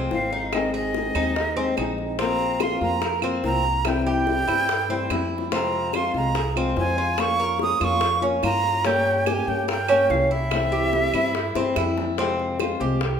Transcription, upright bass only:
0, 0, Header, 1, 2, 480
1, 0, Start_track
1, 0, Key_signature, -4, "minor"
1, 0, Tempo, 416089
1, 609, Time_signature, 4, 2, 24, 8
1, 15217, End_track
2, 0, Start_track
2, 0, Title_t, "Upright bass"
2, 0, Program_c, 0, 32
2, 127, Note_on_c, 0, 32, 84
2, 1257, Note_off_c, 0, 32, 0
2, 1323, Note_on_c, 0, 39, 91
2, 1999, Note_off_c, 0, 39, 0
2, 2049, Note_on_c, 0, 34, 86
2, 3177, Note_off_c, 0, 34, 0
2, 3240, Note_on_c, 0, 41, 86
2, 3917, Note_off_c, 0, 41, 0
2, 3959, Note_on_c, 0, 36, 85
2, 5093, Note_off_c, 0, 36, 0
2, 5162, Note_on_c, 0, 43, 86
2, 5838, Note_off_c, 0, 43, 0
2, 5882, Note_on_c, 0, 41, 80
2, 7014, Note_off_c, 0, 41, 0
2, 7083, Note_on_c, 0, 36, 91
2, 7759, Note_off_c, 0, 36, 0
2, 7807, Note_on_c, 0, 41, 92
2, 8938, Note_off_c, 0, 41, 0
2, 9005, Note_on_c, 0, 41, 89
2, 9680, Note_off_c, 0, 41, 0
2, 9725, Note_on_c, 0, 43, 90
2, 10856, Note_off_c, 0, 43, 0
2, 10927, Note_on_c, 0, 43, 89
2, 11601, Note_off_c, 0, 43, 0
2, 11645, Note_on_c, 0, 36, 91
2, 12776, Note_off_c, 0, 36, 0
2, 12843, Note_on_c, 0, 43, 92
2, 13291, Note_off_c, 0, 43, 0
2, 13325, Note_on_c, 0, 43, 66
2, 13549, Note_off_c, 0, 43, 0
2, 13567, Note_on_c, 0, 41, 81
2, 14696, Note_off_c, 0, 41, 0
2, 14769, Note_on_c, 0, 36, 91
2, 15217, Note_off_c, 0, 36, 0
2, 15217, End_track
0, 0, End_of_file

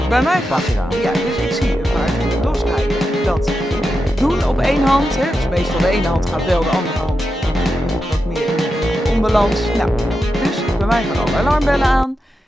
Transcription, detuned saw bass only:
0, 0, Header, 1, 2, 480
1, 0, Start_track
1, 0, Key_signature, -5, "minor"
1, 0, Tempo, 465116
1, 706, Time_signature, 4, 2, 24, 8
1, 12418, End_track
2, 0, Start_track
2, 0, Title_t, "Detuned saw bass"
2, 0, Program_c, 0, 39
2, 0, Note_on_c, 0, 36, 95
2, 225, Note_off_c, 0, 36, 0
2, 1426, Note_on_c, 0, 34, 99
2, 1504, Note_off_c, 0, 34, 0
2, 1666, Note_on_c, 0, 29, 97
2, 1819, Note_off_c, 0, 29, 0
2, 1908, Note_on_c, 0, 34, 93
2, 2797, Note_off_c, 0, 34, 0
2, 3347, Note_on_c, 0, 34, 102
2, 3425, Note_off_c, 0, 34, 0
2, 3828, Note_on_c, 0, 29, 93
2, 4237, Note_off_c, 0, 29, 0
2, 4307, Note_on_c, 0, 29, 91
2, 5197, Note_off_c, 0, 29, 0
2, 5265, Note_on_c, 0, 29, 100
2, 5344, Note_off_c, 0, 29, 0
2, 5506, Note_on_c, 0, 36, 96
2, 5659, Note_off_c, 0, 36, 0
2, 5744, Note_on_c, 0, 29, 95
2, 6635, Note_off_c, 0, 29, 0
2, 7184, Note_on_c, 0, 29, 101
2, 7264, Note_off_c, 0, 29, 0
2, 7665, Note_on_c, 0, 33, 99
2, 7744, Note_off_c, 0, 33, 0
2, 7796, Note_on_c, 0, 29, 89
2, 8148, Note_on_c, 0, 36, 92
2, 8164, Note_off_c, 0, 29, 0
2, 8225, Note_off_c, 0, 36, 0
2, 9108, Note_on_c, 0, 34, 99
2, 9185, Note_off_c, 0, 34, 0
2, 9345, Note_on_c, 0, 29, 96
2, 9498, Note_off_c, 0, 29, 0
2, 9586, Note_on_c, 0, 34, 96
2, 10476, Note_off_c, 0, 34, 0
2, 11024, Note_on_c, 0, 34, 101
2, 11103, Note_off_c, 0, 34, 0
2, 11505, Note_on_c, 0, 29, 95
2, 11916, Note_off_c, 0, 29, 0
2, 11988, Note_on_c, 0, 29, 85
2, 12418, Note_off_c, 0, 29, 0
2, 12418, End_track
0, 0, End_of_file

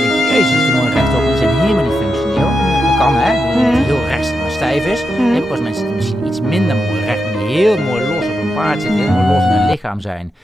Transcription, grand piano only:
0, 0, Header, 1, 2, 480
1, 0, Start_track
1, 0, Key_signature, -4, "major"
1, 0, Tempo, 845070
1, 538, Time_signature, 6, 3, 24, 8
1, 538, Tempo, 917431
1, 3418, Tempo, 869565
1, 5230, End_track
2, 0, Start_track
2, 0, Title_t, "Grand piano"
2, 0, Program_c, 0, 0
2, 0, Control_c, 0, 64, 127
2, 0, Note_on_c, 0, 44, 62
2, 0, Note_on_c, 0, 60, 53
2, 0, Note_on_c, 0, 63, 54
2, 0, Note_on_c, 0, 68, 54
2, 58, Note_off_c, 0, 63, 0
2, 58, Note_on_c, 0, 63, 55
2, 129, Note_off_c, 0, 68, 0
2, 173, Note_off_c, 0, 60, 0
2, 173, Note_on_c, 0, 60, 52
2, 245, Note_off_c, 0, 63, 0
2, 293, Note_on_c, 0, 51, 52
2, 364, Note_off_c, 0, 60, 0
2, 418, Note_on_c, 0, 63, 52
2, 488, Note_off_c, 0, 51, 0
2, 516, Note_off_c, 0, 44, 0
2, 540, Note_off_c, 0, 63, 0
2, 541, Note_on_c, 0, 37, 69
2, 547, Control_c, 0, 64, 0
2, 621, Control_c, 0, 64, 127
2, 662, Note_on_c, 0, 68, 57
2, 783, Note_on_c, 0, 64, 53
2, 857, Note_off_c, 0, 68, 0
2, 915, Note_on_c, 0, 68, 54
2, 981, Note_off_c, 0, 64, 0
2, 1036, Note_on_c, 0, 64, 52
2, 1110, Note_off_c, 0, 68, 0
2, 1157, Note_on_c, 0, 68, 53
2, 1230, Note_off_c, 0, 64, 0
2, 1256, Note_off_c, 0, 37, 0
2, 1277, Note_off_c, 0, 68, 0
2, 1279, Note_on_c, 0, 37, 59
2, 1286, Control_c, 0, 64, 0
2, 1393, Control_c, 0, 64, 127
2, 1396, Note_on_c, 0, 70, 47
2, 1515, Note_on_c, 0, 64, 51
2, 1582, Note_off_c, 0, 70, 0
2, 1631, Note_on_c, 0, 70, 45
2, 1700, Note_off_c, 0, 64, 0
2, 1754, Note_on_c, 0, 64, 42
2, 1819, Note_off_c, 0, 70, 0
2, 1869, Note_on_c, 0, 70, 43
2, 1941, Note_off_c, 0, 64, 0
2, 1966, Note_off_c, 0, 37, 0
2, 1987, Note_off_c, 0, 70, 0
2, 1994, Control_c, 0, 64, 0
2, 1995, Note_on_c, 0, 39, 51
2, 2093, Control_c, 0, 64, 127
2, 2113, Note_on_c, 0, 70, 44
2, 2231, Note_on_c, 0, 63, 44
2, 2299, Note_off_c, 0, 70, 0
2, 2344, Note_on_c, 0, 70, 42
2, 2416, Note_off_c, 0, 63, 0
2, 2461, Note_on_c, 0, 63, 42
2, 2531, Note_off_c, 0, 70, 0
2, 2578, Note_on_c, 0, 70, 44
2, 2649, Note_off_c, 0, 63, 0
2, 2703, Note_on_c, 0, 55, 41
2, 2768, Note_off_c, 0, 70, 0
2, 2825, Note_on_c, 0, 70, 41
2, 2891, Note_off_c, 0, 55, 0
2, 2938, Note_on_c, 0, 63, 41
2, 3013, Note_off_c, 0, 70, 0
2, 3059, Note_on_c, 0, 55, 37
2, 3130, Note_off_c, 0, 63, 0
2, 3178, Note_on_c, 0, 46, 36
2, 3252, Note_off_c, 0, 55, 0
2, 3295, Note_on_c, 0, 63, 39
2, 3370, Note_off_c, 0, 46, 0
2, 3401, Note_off_c, 0, 39, 0
2, 3412, Note_on_c, 0, 44, 56
2, 3415, Note_off_c, 0, 63, 0
2, 3428, Control_c, 0, 64, 0
2, 3510, Control_c, 0, 64, 127
2, 3539, Note_on_c, 0, 72, 44
2, 3665, Note_on_c, 0, 63, 46
2, 3736, Note_off_c, 0, 72, 0
2, 3782, Note_on_c, 0, 72, 46
2, 3859, Note_off_c, 0, 63, 0
2, 3911, Note_on_c, 0, 63, 43
2, 3978, Note_off_c, 0, 72, 0
2, 4030, Note_on_c, 0, 72, 47
2, 4102, Note_off_c, 0, 63, 0
2, 4151, Note_on_c, 0, 56, 43
2, 4221, Note_off_c, 0, 72, 0
2, 4269, Note_on_c, 0, 72, 43
2, 4342, Note_off_c, 0, 56, 0
2, 4387, Note_on_c, 0, 63, 45
2, 4460, Note_off_c, 0, 72, 0
2, 4507, Note_on_c, 0, 56, 43
2, 4579, Note_off_c, 0, 63, 0
2, 4627, Note_on_c, 0, 51, 39
2, 4699, Note_off_c, 0, 56, 0
2, 4746, Note_on_c, 0, 63, 42
2, 4818, Note_off_c, 0, 51, 0
2, 4841, Note_off_c, 0, 44, 0
2, 4865, Note_off_c, 0, 63, 0
2, 4868, Note_on_c, 0, 42, 53
2, 4876, Control_c, 0, 64, 0
2, 4956, Control_c, 0, 64, 127
2, 4985, Note_on_c, 0, 72, 41
2, 5101, Note_on_c, 0, 63, 41
2, 5172, Note_off_c, 0, 72, 0
2, 5230, Note_off_c, 0, 42, 0
2, 5230, Note_off_c, 0, 63, 0
2, 5230, End_track
0, 0, End_of_file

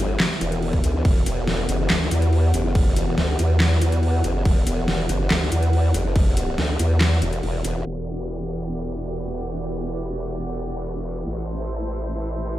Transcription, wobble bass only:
0, 0, Header, 1, 2, 480
1, 0, Start_track
1, 0, Key_signature, 1, "minor"
1, 0, Tempo, 425532
1, 1184, Time_signature, 4, 2, 24, 8
1, 14195, End_track
2, 0, Start_track
2, 0, Title_t, "Wobble bass"
2, 0, Program_c, 0, 39
2, 0, Note_on_c, 0, 31, 101
2, 206, Note_off_c, 0, 31, 0
2, 465, Note_on_c, 0, 28, 97
2, 926, Note_off_c, 0, 28, 0
2, 944, Note_on_c, 0, 38, 101
2, 1165, Note_off_c, 0, 38, 0
2, 1184, Note_on_c, 0, 28, 99
2, 1405, Note_off_c, 0, 28, 0
2, 1424, Note_on_c, 0, 28, 96
2, 1885, Note_off_c, 0, 28, 0
2, 1904, Note_on_c, 0, 30, 97
2, 2125, Note_off_c, 0, 30, 0
2, 2144, Note_on_c, 0, 38, 95
2, 2365, Note_off_c, 0, 38, 0
2, 2384, Note_on_c, 0, 40, 96
2, 2845, Note_off_c, 0, 40, 0
2, 2864, Note_on_c, 0, 30, 97
2, 3361, Note_off_c, 0, 30, 0
2, 3361, Note_on_c, 0, 29, 97
2, 3565, Note_off_c, 0, 29, 0
2, 3584, Note_on_c, 0, 38, 100
2, 3805, Note_off_c, 0, 38, 0
2, 3825, Note_on_c, 0, 40, 94
2, 4285, Note_off_c, 0, 40, 0
2, 4304, Note_on_c, 0, 40, 99
2, 4765, Note_off_c, 0, 40, 0
2, 4784, Note_on_c, 0, 30, 101
2, 5005, Note_off_c, 0, 30, 0
2, 5024, Note_on_c, 0, 28, 96
2, 5245, Note_off_c, 0, 28, 0
2, 5265, Note_on_c, 0, 28, 99
2, 5726, Note_off_c, 0, 28, 0
2, 5744, Note_on_c, 0, 30, 99
2, 5965, Note_off_c, 0, 30, 0
2, 5984, Note_on_c, 0, 38, 96
2, 6205, Note_off_c, 0, 38, 0
2, 6224, Note_on_c, 0, 40, 96
2, 6685, Note_off_c, 0, 40, 0
2, 6704, Note_on_c, 0, 30, 98
2, 7405, Note_off_c, 0, 30, 0
2, 7424, Note_on_c, 0, 38, 104
2, 7645, Note_off_c, 0, 38, 0
2, 7664, Note_on_c, 0, 40, 98
2, 8125, Note_off_c, 0, 40, 0
2, 8145, Note_on_c, 0, 28, 94
2, 8365, Note_off_c, 0, 28, 0
2, 8385, Note_on_c, 0, 28, 99
2, 8606, Note_off_c, 0, 28, 0
2, 8623, Note_on_c, 0, 28, 94
2, 8845, Note_off_c, 0, 28, 0
2, 8864, Note_on_c, 0, 28, 89
2, 12680, Note_off_c, 0, 28, 0
2, 12705, Note_on_c, 0, 33, 87
2, 14195, Note_off_c, 0, 33, 0
2, 14195, End_track
0, 0, End_of_file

